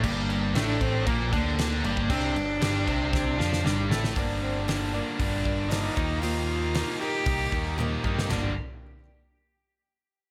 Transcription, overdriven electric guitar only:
X:1
M:4/4
L:1/8
Q:1/4=116
K:Gm
V:1 name="Overdriven electric guitar" clef=bass
[G,,G,]2 [A,,A,]2 [B,,B,] [D,D]2 [G,,G,] | [C,C] G,, [G,,G,] [C,C]2 [F,F] [G,,G,] [A,,A,] | [G,,D,G,]2 [G,,D,G,] [G,,D,G,] [G,,D,G,]2 [G,,D,G,] [E,B,E] | [E,B,E]2 [E,B,E] [E,B,E] [E,B,E]2 [E,B,E] [E,B,E] |
[G,,D,G,] z6 z |]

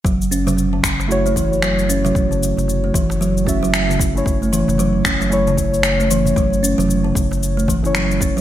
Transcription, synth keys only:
X:1
M:4/4
L:1/16
Q:"Swing 16ths" 1/4=114
K:F#m
V:1 name="Synth keys"
z8 [A,EFc]8- | [A,EFc]8- [A,EFc]2 [A,EFe]4- [A,EFe] [A,CEc]- | [A,CEc]8 [A,CEc]8- | [A,CEc]8- [A,CEc]2 z [A,CEc]4- [A,CEc] |]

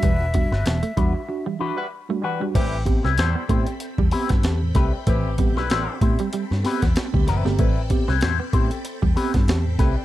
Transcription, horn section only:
X:1
M:4/4
L:1/16
Q:"Swing 16ths" 1/4=95
K:Ador
V:1 name="Horn section"
z8 z3 [G,FB] z2 [G,FB]2 | [E,CG]2 z [G,EB] [G,Ec]2 z8 z2 | [E,CG]2 z [G,EB] [G,EB]2 z8 z2 | z16 |]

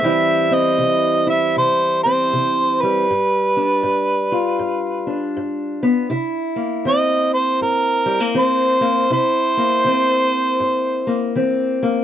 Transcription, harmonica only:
X:1
M:4/4
L:1/8
Q:"Swing" 1/4=80
K:Cmix
V:1 name="Harmonica"
e _e2 =e c c2 =B- | =B6 z2 | z2 _e c B2 c2 | c6 z2 |]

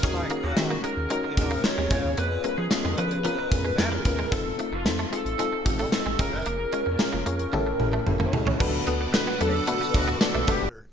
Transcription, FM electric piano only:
X:1
M:4/4
L:1/8
Q:1/4=112
K:Dbmix
V:1 name="FM electric piano"
[DEGB] [DEGB] [DEGA] [DEGB] [DEGB] [DEGA] [DEGB] [CDFA]- | [CDFA] [CDFB] [CDFA] [CDFc] [CDFB] [CDFA] [CDFA] [CDFc] | [=CEF=A] [CEFA] [CEFA] [CEFA] [CEFA] [CEF=G] [CEFA] [DF_AB]- | [DFAB] [DFAd] [DFAB] [DFAd] [^C=E=G=A] [CEGA] [CEGA] [CEGA] |
[K:Dmix] [B,DFAB] [B,DFAB] [B,DFAB] [B,DFAB] [B,DFAB] [B,DFAB] [B,DFAd] [B,DFAB] |]
V:2 name="FM electric piano" clef=bass
E,3 z4 z | z8 | z8 | z4 =A,,3 z |
[K:Dmix] D,3 z4 z |]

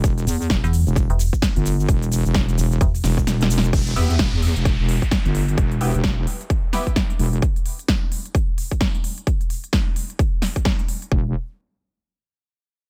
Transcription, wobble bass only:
X:1
M:4/4
L:1/16
Q:"Swing 16ths" 1/4=130
K:Em
V:1 name="Wobble bass" clef=bass
E,,,2 E,,2 E,,, z2 E,,,2 z4 G,,,3 | E,,,3 E,,,3 E,,,2 z2 E,,,2 E,,,4 | E,,,2 E,,2 E,,, E,,2 E,,,2 E,,,2 z2 G,,,3 | E,,,3 E,,,3 z8 E,,,2 |
z16 | z16 | E,,,2 z12 z2 |]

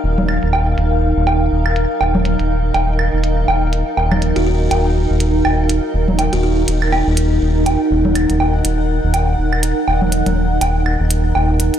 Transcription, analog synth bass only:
X:1
M:4/4
L:1/16
Q:"Swing 16ths" 1/4=122
K:Ebm
V:1 name="Analog synth bass" clef=bass
E,,,3 E,,,3 E,,,3 E,,,3 E,,,3 z | E,,,3 E,,,3 E,,,3 E,,,3 E,,,3 z | E,,,3 E,,,3 E,,,3 E,,,3 E,,,3 z | E,,,3 E,,,3 E,,,3 E,,,3 E,,,3 z |
E,,,3 E,,,3 E,,,3 E,,,3 E,,,3 z | E,,,3 E,,,3 E,,,3 E,,,3 E,,,3 z |]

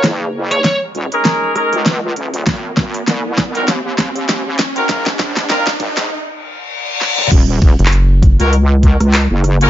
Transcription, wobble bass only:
X:1
M:4/4
L:1/16
Q:"Swing 16ths" 1/4=99
K:Ebdor
V:1 name="Wobble bass" clef=bass
G,,,4 z2 E,,, z4 D,,3 E,,,2 | A,,,4 C,,4 E,,3 E,,3 z2 | B,,,4 z2 A,,, B,,, z8 | E,,,2 E,,, z4 D,,4 D,,2 G,,,3 |]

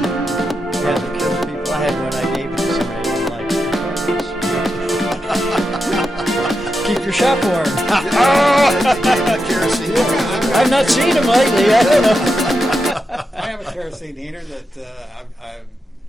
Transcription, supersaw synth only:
X:1
M:4/4
L:1/16
Q:1/4=130
K:F
V:1 name="Supersaw synth"
[FAc] z2 [FAf]3 [FAd]4 [FAc]2 z [FAd]3 | [EGc] z2 [EGe]3 [EGd]4 [EGc]2 z [EGd]3 | [FAd] z2 [FAf]3 [FAe]4 [FAd]2 z [FAe]3 | [FBd] z2 [FBg]3 [FBf]4 [FBd] [FBf]2 [FBc]3 |
[FAc] z2 [FAf]3 [FAd]2 [FAc] z2 [FAf]3 [FAd]2 | z3 [EAe]3 [EAd]2 [EAc] z2 [EAe]3 [EAd]2 | [Fc] z2 [FAf] [FAc] z2 [FAf] z3 [FAf] [FAc] z2 [FAf] |]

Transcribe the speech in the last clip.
people. Yeah, they killed people. I had one. I gave it to somebody I didn't like. Here, try this. Keep your shop warm. yeah, and you gave them the kerosene to Yeah, with it. I've not seen him lately. I don't know. I have a kerosene heater that uh, I've, I've,